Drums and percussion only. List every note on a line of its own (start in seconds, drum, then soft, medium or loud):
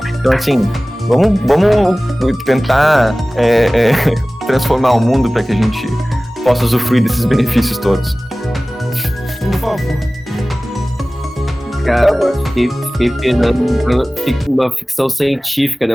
0.02 clap medium
0.02 open hi-hat medium
0.02 shaker medium
0.14 closed hi-hat medium
0.14 shaker medium
0.26 kick loud
0.26 closed hi-hat medium
0.26 shaker medium
0.39 closed hi-hat medium
0.39 shaker medium
0.51 open hi-hat medium
0.51 shaker medium
0.63 closed hi-hat medium
0.63 shaker medium
0.75 kick loud
0.75 snare loud
0.75 clap loud
0.75 clap medium
0.75 closed hi-hat medium
0.75 shaker medium
0.87 closed hi-hat medium
0.87 shaker medium
0.99 open hi-hat medium
0.99 shaker medium
1.12 closed hi-hat medium
1.12 shaker medium
1.24 kick loud
1.24 closed hi-hat medium
1.24 shaker medium
1.36 closed hi-hat medium
1.36 shaker medium
1.48 open hi-hat medium
1.48 shaker medium
1.60 closed hi-hat soft
1.60 shaker medium
1.72 kick loud
1.72 snare medium
1.72 clap loud
1.72 clap medium
1.72 closed hi-hat medium
1.72 shaker medium
1.85 closed hi-hat medium
1.85 shaker soft
1.97 open hi-hat medium
1.97 shaker medium
2.09 closed hi-hat medium
2.09 shaker medium
2.21 kick loud
2.21 closed hi-hat medium
2.21 shaker medium
2.34 closed hi-hat medium
2.34 shaker medium
2.46 open hi-hat medium
2.46 shaker medium
2.58 closed hi-hat medium
2.58 shaker medium
2.70 kick loud
2.70 snare medium
2.70 clap loud
2.70 clap medium
2.70 closed hi-hat medium
2.70 shaker medium
2.82 closed hi-hat medium
2.82 shaker medium
2.95 open hi-hat medium
2.95 shaker medium
3.07 closed hi-hat medium
3.07 shaker medium
3.19 kick loud
3.19 closed hi-hat medium
3.19 shaker medium
3.31 closed hi-hat medium
3.31 shaker medium
3.43 open hi-hat medium
3.43 shaker medium
3.55 closed hi-hat soft
3.55 shaker medium
3.68 kick loud
3.68 snare loud
3.68 clap medium
3.68 clap loud
3.68 closed hi-hat medium
3.68 shaker medium
3.80 closed hi-hat medium
3.80 shaker medium
3.92 clap medium
3.92 open hi-hat medium
3.92 shaker medium
4.05 closed hi-hat medium
4.05 shaker medium
4.16 kick loud
4.16 closed hi-hat medium
4.16 shaker medium
4.29 closed hi-hat medium
4.29 shaker medium
4.41 open hi-hat medium
4.41 shaker medium
4.53 closed hi-hat medium
4.53 shaker medium
4.65 kick loud
4.65 snare medium
4.65 clap medium
4.65 clap loud
4.65 closed hi-hat medium
4.65 shaker medium
4.78 closed hi-hat medium
4.78 shaker medium
4.90 open hi-hat medium
4.90 shaker medium
5.02 closed hi-hat medium
5.02 shaker medium
5.14 kick loud
5.14 closed hi-hat medium
5.14 shaker medium
5.26 closed hi-hat medium
5.26 shaker medium
5.38 open hi-hat medium
5.38 shaker medium
5.51 closed hi-hat medium
5.51 shaker medium
5.63 kick loud
5.63 snare loud
5.63 clap medium
5.63 clap loud
5.63 closed hi-hat medium
5.63 shaker medium
5.75 closed hi-hat medium
5.75 shaker medium
5.87 open hi-hat medium
5.87 shaker medium
6.00 closed hi-hat medium
6.00 shaker medium
6.12 kick loud
6.12 closed hi-hat medium
6.12 shaker medium
6.24 closed hi-hat medium
6.24 shaker medium
6.36 open hi-hat medium
6.36 shaker medium
6.48 closed hi-hat medium
6.48 shaker medium
6.60 kick loud
6.60 snare medium
6.60 clap medium
6.60 clap loud
6.60 closed hi-hat medium
6.60 shaker medium
6.73 closed hi-hat medium
6.73 shaker medium
6.85 open hi-hat medium
6.85 shaker medium
6.97 closed hi-hat medium
6.97 shaker medium
7.09 kick loud
7.09 closed hi-hat medium
7.09 shaker medium
7.21 closed hi-hat medium
7.21 shaker medium
7.33 open hi-hat medium
7.33 shaker medium
7.46 closed hi-hat soft
7.46 shaker medium
7.58 kick loud
7.58 snare loud
7.58 clap medium
7.58 clap loud
7.58 closed hi-hat medium
7.58 shaker medium
7.70 closed hi-hat soft
7.70 shaker soft
7.82 clap medium
7.82 open hi-hat medium
7.82 shaker medium
7.95 closed hi-hat medium
7.95 shaker medium
8.07 kick loud
8.07 closed hi-hat medium
8.07 shaker medium
8.19 closed hi-hat medium
8.19 shaker medium
8.31 open hi-hat medium
8.31 shaker medium
8.43 closed hi-hat medium
8.43 shaker medium
8.56 kick loud
8.56 snare medium
8.56 clap loud
8.56 clap medium
8.56 closed hi-hat medium
8.56 shaker medium
8.68 closed hi-hat medium
8.68 shaker medium
8.80 open hi-hat medium
8.80 shaker medium
8.92 closed hi-hat medium
8.92 shaker medium
9.04 kick loud
9.04 closed hi-hat medium
9.04 shaker medium
9.16 closed hi-hat medium
9.16 shaker medium
9.28 open hi-hat medium
9.28 shaker medium
9.41 closed hi-hat soft
9.41 shaker medium
9.53 kick loud
9.53 snare medium
9.53 clap loud
9.53 clap medium
9.53 closed hi-hat medium
9.53 shaker medium
9.65 closed hi-hat medium
9.65 shaker medium
9.78 open hi-hat medium
9.78 shaker medium
9.90 closed hi-hat medium
9.90 shaker medium
10.02 kick loud
10.02 closed hi-hat medium
10.02 shaker medium
10.14 closed hi-hat medium
10.14 shaker medium
10.26 open hi-hat medium
10.26 shaker medium
10.39 closed hi-hat medium
10.39 shaker medium
10.51 kick loud
10.51 snare medium
10.51 clap medium
10.51 clap loud
10.51 closed hi-hat medium
10.51 shaker medium
10.63 closed hi-hat medium
10.63 shaker medium
10.75 open hi-hat medium
10.75 shaker medium
10.88 closed hi-hat medium
10.88 shaker medium
11.00 kick loud
11.00 closed hi-hat medium
11.00 shaker medium
11.12 closed hi-hat medium
11.12 shaker medium
11.24 open hi-hat medium
11.24 shaker medium
11.36 closed hi-hat medium
11.36 shaker medium
11.48 kick loud
11.48 snare loud
11.48 clap medium
11.48 clap loud
11.48 closed hi-hat medium
11.48 shaker medium
11.60 closed hi-hat medium
11.60 shaker soft
11.73 clap medium
11.73 open hi-hat medium
11.73 shaker medium
11.85 closed hi-hat medium
11.85 shaker medium
11.97 kick loud
11.97 closed hi-hat medium
11.97 shaker medium
12.09 closed hi-hat medium
12.09 shaker medium
12.22 open hi-hat medium
12.22 shaker medium
12.34 closed hi-hat medium
12.34 shaker medium
12.46 kick loud
12.46 snare medium
12.46 clap medium
12.46 clap loud
12.46 closed hi-hat medium
12.46 shaker medium
12.58 closed hi-hat medium
12.58 shaker medium
12.70 open hi-hat medium
12.70 shaker medium
12.83 closed hi-hat medium
12.83 shaker medium
12.95 kick loud
12.95 closed hi-hat medium
12.95 shaker medium
13.07 closed hi-hat medium
13.07 shaker medium
13.19 open hi-hat medium
13.19 shaker medium
13.31 closed hi-hat medium
13.31 shaker medium
13.43 kick loud
13.43 snare loud
13.43 clap medium
13.43 clap loud
13.43 closed hi-hat medium
13.43 shaker medium
13.56 closed hi-hat medium
13.56 shaker medium
13.68 open hi-hat medium
13.68 shaker medium
13.80 closed hi-hat medium
13.80 shaker medium
13.92 kick loud
13.92 closed hi-hat medium
13.92 shaker medium
14.05 closed hi-hat medium
14.05 shaker medium
14.17 open hi-hat medium
14.17 shaker medium
14.29 closed hi-hat medium
14.29 shaker medium
14.41 kick loud
14.41 clap medium
14.41 closed hi-hat medium
14.41 high tom medium
14.41 shaker medium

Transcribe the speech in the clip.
Então, assim, vamos, vamos tentar é, é, transformar o mundo para que a gente possa usufruir desses benefícios todos. Por favor. Cara, fiquei, fiquei pensando uma ficção científica, né?